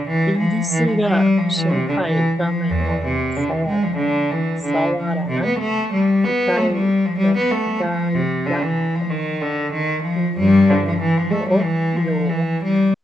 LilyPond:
\new Staff \with { instrumentName = "Cello" } { \clef bass \time 4/4 \key e \phrygian \tempo 4 = 93 e8 f8 e16 f16 g8 f16 e16 c16 d16 e8 f8 | <e, e>8 c8 d16 e16 gis16 f16 d8 e8 d8 f8 | c16 b16 a8 g8 b8 a16 g8 f16 g16 b16 a8 | f8 c8 d16 e8 f16 ees8 d8 ees8 f8 |
<g, g>8 d16 f16 e16 f16 a16 g16 e8 f8 e8 g8 | }